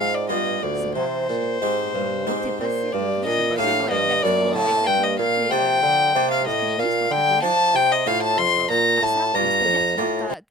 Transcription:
Already playing: G#2 C4 F4 G#4 F5
0.14 D5
0.29 G2 B3 F4 G4 D#5
0.62 D2 D5
0.95 C3 C5
1.29 A#2
1.61 G#2 C4 D#4 G4
1.94 G2
2.27 G#2 C4 D#4 G4
2.60 A#2 C5
2.92 G2 D5
3.25 A#2 D#5
3.58 A2 A#3 D4 G4 F5
3.91 G2 D#5
4.22 F#2 A3 D4 A4 D5
4.54 A2 A5
4.86 G2 G5
5.03 D#5
5.18 A#2 F5
5.50 C3 A#3 D4 D5 G5
5.82 D3
6.14 C3 A#3 D4 D5
6.31 F5
6.47 A2 D#5
6.79 A#2 F5
7.10 D3 G5
7.42 F3 D4 D5 A5
7.74 C3 G5
7.91 D#5
8.06 A2 F4 C5 F5
8.23 A5
8.38 F2 C6
8.69 A#2 A#5
9.02 A2 A5
9.34 G2 F4 D5 A#5
9.65 F2
9.97 A2 F4 D5
10.29 C3 C5

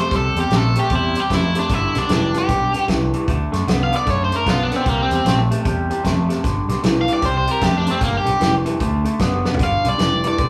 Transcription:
Already playing: A3
0.01 C5
0.11 C2 C3 G3, kick, snare, closed hi-hat
0.16 A4
0.35 E2 C3 G3, closed hi-hat
0.40 G4
0.50 A#1 C3 A3, snare, closed hi-hat
0.56 A4
0.75 C3 A3 G4, closed hi-hat
0.90 E2 C3 G3, kick, closed hi-hat
0.95 E4
1.15 C3 G3, closed hi-hat
1.20 G4
1.30 F2 C3 A3, kick, snare, closed hi-hat
1.34 E4
1.55 C3 A3, closed hi-hat
1.59 D4
1.69 G1 G2 D3, kick, closed hi-hat
1.74 E4
1.94 B1 G2 D3 D4, snare, closed hi-hat
2.09 F1 G2 E3, snare, closed hi-hat
2.13 D4
2.34 G2 E3 G4, closed hi-hat
2.48 B1 G2 D3, kick, closed hi-hat
2.74 G2 D3, closed hi-hat
2.88 C2 G2 E3, kick, snare, closed hi-hat
3.13 G2 E3, closed hi-hat
3.28 D2 D3 A3, kick, closed hi-hat
3.52 F#2 D3 A3, snare, closed hi-hat
3.67 C2 D3 B3, snare, closed hi-hat
3.83 F5
3.92 D3 B3, closed hi-hat
3.96 D5
4.06 F#2 D3 A3 C#5, kick, snare, closed hi-hat
4.24 C5
4.32 D3 A3, closed hi-hat
4.37 A#4
4.46 B1 D3 B3 F4, kick, snare, closed hi-hat
4.62 D4
4.71 D3 B3, snare, closed hi-hat
4.76 C4
4.86 C2 C3 G3 A#3, kick, closed hi-hat
5.02 C4
5.10 E2 C3 G3, closed hi-hat
5.25 A#1 C3 A3, snare, closed hi-hat
5.51 C3 A3, closed hi-hat
5.65 E2 C3 G3, kick, closed hi-hat
5.90 C3 G3, closed hi-hat
6.04 F2 C3 A3, kick, snare, closed hi-hat
6.29 C3 A3, snare, closed hi-hat
6.43 G1 G2 D3, kick, snare, closed hi-hat
6.68 B1 G2 D3, snare, closed hi-hat
6.82 B1 G2 E3, snare, closed hi-hat
7.01 F5
7.08 G2 E3, closed hi-hat
7.13 D5
7.22 C2 C3 G3 C5, kick, snare, closed hi-hat
7.37 C5
7.47 C3 G3 A#4, closed hi-hat
7.61 F2 C3 A3 G4, kick, snare, closed hi-hat
7.77 D4
7.87 C3 A3, closed hi-hat
7.91 C4
8.01 G1 G2 D3 A#3, kick, snare, closed hi-hat
8.17 G4
8.25 B1 G2 D3, closed hi-hat
8.40 F1 G2 E3, snare, closed hi-hat
8.65 G2 E3, closed hi-hat
8.80 D2 D3 A3, kick, closed hi-hat
9.05 D3 A3, closed hi-hat
9.19 F#1 D3 B3, kick, snare, closed hi-hat
9.45 D3 B3, snare
9.54 floor tom
9.59 G1 G2 D3, kick, snare, closed hi-hat
9.63 F5
9.85 B1 G2 D3 D5, closed hi-hat
9.98 F1 G2 E3, snare, closed hi-hat
10.24 G2 E3, closed hi-hat
10.28 D5
10.38 B1 G2 D3, kick, closed hi-hat

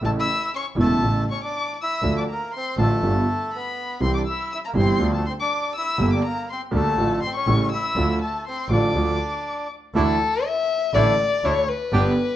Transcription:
0.02 A1 A2 C#3 E3 A3 E4 A5
0.06 A4
0.18 E4 E5 E6
0.55 C#4 C#5 C#6
0.76 E1 E2 C#3 E3 A3 E4 A4 A5
1.01 A1 A2 C#3 E3 A3 E4
1.31 C#4 C#5 C#6
1.43 D4 D5 D6
1.81 E4 E5 E6
2.02 D2 D3 F3 A3 F4
2.18 D4 D5 D6
2.29 A#3 A#4 A#5
2.55 C4 C5 C6
2.77 A1 A2 D3 F3 A3 F4 A5
2.81 A3 A4
3.02 G1 G2 D3 G3 B3 F4
3.54 B3 B4 B5
4.00 C2 C3 E3 G3 E4 C6
4.04 C4 C5
4.15 D4 D5 D6
4.26 E4 E5 E6
4.52 E4 E5 E6
4.65 A#3 A#4 A#5
4.75 G1 G2 C3 E3 G3 E4 C6
4.79 C4 C5
5.00 D2 D3 F3 A3 F4
5.14 A3 A4 A5
5.26 C4 C6
5.30 C5
5.40 D4 D5 D6
5.76 E4 E5 E6
5.98 G1 G2 D3 G3 A#3 G4
6.12 D4 D5 D6
6.25 A#3 A#4 A#5
6.50 C4 C5 C6
6.71 D2 D3 G3 A#3 G4 A5
6.75 A3 A4
6.97 A1 A2 D3 F3 A3 F4
7.22 C4 C5 C6
7.35 C#4 C#5 C#6
7.46 A1 A2 C#3 G3 A3 E4
7.72 E4 E5 E6
7.95 D2 D3 F3 A3 F4
8.22 A3 A4 A5
8.48 C4 C5 C6
8.68 A1 A2 D3 F3 A3 F4 D6
8.72 D4 D5
8.94 D2 D3 F3 A3 F4
9.94 D2 D3 E3 A3 D4 E4 A4
10.46 E5
10.93 A1 A2 D3 E3 A3 D4 E4 D5
11.43 D2 D3 A3 D4 E4 C#5
11.68 B4
11.92 G1 G2 D3 G3 B3 D4 G4

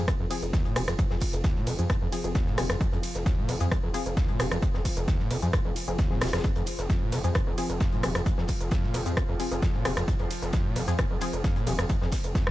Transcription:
Already playing: F3 C4 G#4
0.08 F2, kick, cross-stick, closed hi-hat, shaker
0.20 F1 F2
0.31 F3 C4 G#4, closed hi-hat, open hi-hat, ride, shaker
0.42 F1, closed hi-hat, shaker
0.53 D#2, kick, snare, closed hi-hat, shaker
0.65 A#2, closed hi-hat
0.76 D#1 C3 F3 C4 G#4, cross-stick, closed hi-hat, open hi-hat, ride, shaker
0.88 F1 F2, cross-stick, closed hi-hat, shaker
0.99 F2, kick, closed hi-hat, shaker
1.10 F1 F2, snare
1.20 kick, closed hi-hat, open hi-hat, ride, shaker
1.33 F1, closed hi-hat, shaker
1.44 D#2, kick, snare, closed hi-hat, shaker
1.56 A#2, snare
1.67 F1 C3, closed hi-hat, open hi-hat, ride, shaker
1.79 F2 F3 C4 G#4, closed hi-hat, shaker
1.90 F2, kick, cross-stick, closed hi-hat, shaker
2.02 F1 F2
2.12 F3 C4 G#4, closed hi-hat, open hi-hat, ride, shaker
2.24 F1 F3 C4 G#4, closed hi-hat, shaker
2.35 D#2, kick, snare, closed hi-hat, shaker
2.46 A#2, snare
2.58 D#1 C3 F3 C4 G#4, cross-stick, closed hi-hat, open hi-hat, ride, shaker
2.70 F1 F2, cross-stick, closed hi-hat, shaker
2.81 F2, kick, closed hi-hat, shaker
2.92 F1 F2, closed hi-hat
3.03 closed hi-hat, open hi-hat, ride, shaker
3.14 F1, snare, closed hi-hat, shaker
3.26 D#2, kick, snare, closed hi-hat, shaker
3.38 A#2
3.48 F1 C3, closed hi-hat, open hi-hat, ride, shaker
3.60 F2 F3 C4 G#4, closed hi-hat, shaker
3.72 F2, kick, cross-stick, closed hi-hat, shaker
3.83 F1 F2
3.94 F3 C4 G#4, closed hi-hat, open hi-hat, ride, shaker
4.06 F1, closed hi-hat, shaker
4.17 D#2, kick, snare, closed hi-hat, shaker
4.28 A#2, closed hi-hat
4.39 D#1 C3 F3 C4 G#4, cross-stick, closed hi-hat, open hi-hat, ride, shaker
4.51 F1 F2, cross-stick, closed hi-hat, shaker
4.62 F2, kick, closed hi-hat, shaker
4.74 F1 F2, snare
4.85 kick, closed hi-hat, open hi-hat, ride, shaker
4.96 F1, closed hi-hat, shaker
5.08 D#2, kick, snare, closed hi-hat, shaker
5.19 A#2, snare
5.31 F1 C3, closed hi-hat, open hi-hat, ride, shaker
5.42 F2 F3 C4 G#4, closed hi-hat, shaker
5.53 F2, kick, cross-stick, closed hi-hat, shaker
5.65 F1 F2
5.76 closed hi-hat, open hi-hat, ride, shaker
5.88 F1 F3 C4 G#4, closed hi-hat, shaker
5.98 D#2, kick, snare, closed hi-hat, shaker
6.11 A#2 F3 C4 G#4, snare
6.21 D#1 C3 F3 C4 G#4, cross-stick, snare, closed hi-hat, open hi-hat, ride, shaker
6.27 snare, closed hi-hat
6.33 F1 F2 F3 C4 G#4, cross-stick, snare, closed hi-hat, shaker
6.38 snare, closed hi-hat
6.44 F2, kick, closed hi-hat, shaker
6.56 F1 F2, closed hi-hat
6.66 closed hi-hat, open hi-hat, ride, shaker
6.79 F1, snare, closed hi-hat, shaker
6.90 F2, kick, snare, closed hi-hat, shaker
7.02 A#2
7.12 F1 C3, closed hi-hat, open hi-hat, ride, shaker
7.24 F2 F3 C4 G#4, closed hi-hat, shaker
7.35 F2, kick, cross-stick, closed hi-hat, shaker
7.47 F1 F2
7.58 F3 C4 G#4, closed hi-hat, open hi-hat, ride, shaker
7.70 F1, closed hi-hat, shaker
7.80 F2, kick, snare, closed hi-hat, shaker
7.92 A#2, closed hi-hat
8.03 D#1 C3 F3 C4 G#4, cross-stick, closed hi-hat, open hi-hat, ride, shaker
8.15 F1 F2, cross-stick, closed hi-hat, shaker
8.26 F2, kick, closed hi-hat, shaker
8.38 F1 F2, snare
8.48 kick, closed hi-hat, open hi-hat, ride, shaker
8.61 F1, closed hi-hat, shaker
8.71 F2, kick, snare, closed hi-hat, shaker
8.83 A#2, snare
8.94 F1 C3, closed hi-hat, open hi-hat, ride, shaker
9.06 F2 F3 C4 G#4, closed hi-hat, shaker
9.17 F2, kick, cross-stick, closed hi-hat, shaker
9.29 F1 F2
9.40 F3 C4 G#4, closed hi-hat, open hi-hat, ride, shaker
9.51 F1 F3 C4 G#4, closed hi-hat, shaker
9.62 F2, kick, snare, closed hi-hat, shaker
9.73 A#2, snare
9.85 D#1 C3 F3 C4 G#4, cross-stick, closed hi-hat, open hi-hat, ride, shaker
9.97 F1 F2, cross-stick, closed hi-hat, shaker
10.08 F2, kick, closed hi-hat, shaker
10.19 F1 F2, closed hi-hat
10.31 closed hi-hat, open hi-hat, ride, shaker
10.42 F1, snare, closed hi-hat, shaker
10.53 F2, kick, snare, closed hi-hat, shaker
10.65 A#2
10.76 F1 C3, closed hi-hat, open hi-hat, ride, shaker
10.88 F2 F3 C4 G#4, closed hi-hat, shaker
10.99 F2, kick, cross-stick, closed hi-hat, shaker
11.11 F1 F2
11.21 F3 C4 G#4, closed hi-hat, open hi-hat, ride, shaker
11.33 F1, closed hi-hat, shaker
11.44 F2, kick, snare, closed hi-hat, shaker
11.56 A#2, closed hi-hat
11.67 D#1 C3 F3 C4 G#4, closed hi-hat, open hi-hat, ride, shaker
11.79 F1 F2, cross-stick, closed hi-hat, shaker
11.89 F2, kick, closed hi-hat, shaker
12.01 F1 F2, snare
12.12 kick, snare, closed hi-hat, open hi-hat, ride, shaker
12.24 F1, closed hi-hat, shaker
12.35 F2, kick, snare, closed hi-hat, shaker
12.47 A#2, cross-stick

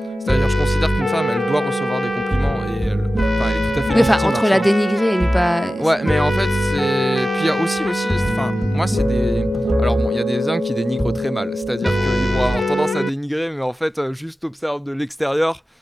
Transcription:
Already playing: A3 B4 E5 G#5
0.26 G1 G3 F#4 B4
0.31 A4 B4
0.98 G3 A4 F#5
1.03 A4 A#4
1.12 B4
1.38 G4
2.31 F#1
2.46 A1
2.82 G#1
3.15 A1 A3 G#4 B4
3.20 B4 C#5
3.75 B1
3.87 C#2 A3 A4 G#5
3.92 B4 C#5
4.62 F#4
4.98 E4
5.20 B1
6.03 G1 G3 F#4 B4
6.08 A4 B4
6.76 G3 A4 F#5
6.81 A4 B4
7.16 G4
7.88 B4
8.10 F#1
8.25 A1
8.61 G#1
8.92 A3 G#4
8.97 A1 B4 C#5
9.54 B1
9.65 A3 G#4
9.69 C#2 B4 C#5
10.99 B1
11.82 G1 G3 F#4 B4
11.87 A4 B4
12.54 G3 F#4 A4
12.59 A4 B4
12.93 B4

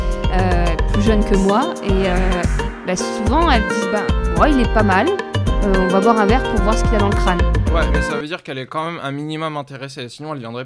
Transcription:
Already playing: D#1 G3 D#4 F4 C5
0.12 shaker
0.24 D#1 A#4, kick
0.39 cross-stick, mid tom, low bongo, shaker
0.51 G1 D5 G5, cross-stick, high bongo, shaker
0.66 A#4 C5 D#5, shaker
0.79 F1, cross-stick
0.94 G4 C5 D5, cross-stick, mid tom, low bongo, shaker
1.05 D#1 A#3 D4 G4 C5, kick, noise sweep, low conga, shaker
1.13 D#4
1.22 low bongo, shaker
1.34 A#4, cross-stick, open hi-hat, low conga, shaker
1.49 D5, cross-stick, low bongo, shaker
1.62 C5, high bongo, shaker
1.76 shaker
1.88 F1 A#3 F4 G4 A#4 D#5, kick, high bongo, shaker
2.04 D5, shaker
2.16 low conga, shaker
2.32 C5, shaker
2.43 G1, kick, open hi-hat, shaker
2.59 A#4, cross-stick, low bongo, shaker
2.98 A#3 F4 G4 C5
3.25 A#1 A#3 D4 F4 A4 C5, kick, low conga, shaker
3.42 A#4, low bongo, shaker
3.53 A#3 D4 F4 A#4 C5, cross-stick, low conga, shaker
3.69 A#4, low bongo, shaker
3.82 D5, high bongo, shaker
3.96 shaker
4.09 A#1 A4 C5, kick, high bongo, shaker
4.24 shaker
4.36 D#1 A#3 D#4 F4 G4 C5, kick, low conga, shaker
4.52 shaker
4.64 A#4, kick
4.79 cross-stick, mid tom, low bongo, shaker
4.92 G4, cross-stick, high bongo, shaker
5.07 C5, shaker
5.19 cross-stick
5.34 D5, cross-stick, mid tom, low bongo, shaker
5.46 D#1 A#3 C4 D#4 G4 C5, kick, low conga, shaker
5.62 low bongo, shaker
5.73 A#3 C4 D#4 G4 A#4 C5, cross-stick, low conga, shaker
5.90 A#4 C5, low bongo, shaker
6.02 D5, high bongo, shaker
6.17 shaker
6.28 F1 A#3 D#4 F4 G4 C5, kick, high bongo, shaker
6.44 A#4, shaker
6.57 F1 F4, low conga, shaker
6.72 C5, shaker
6.85 kick
7.00 A#4, cross-stick, mid tom, low bongo, shaker
7.12 F4, kick, cross-stick, high bongo, shaker
7.27 D5, shaker
7.39 A1 C5, cross-stick
7.54 cross-stick, mid tom, low bongo, shaker
7.66 A#1 A#3 D4 F4 A4 C5, kick, low conga, shaker
7.82 A#4, low bongo, shaker
7.93 A#3 D4 F4 A#4 C5, cross-stick, low conga, shaker
8.10 A#4, low bongo, shaker

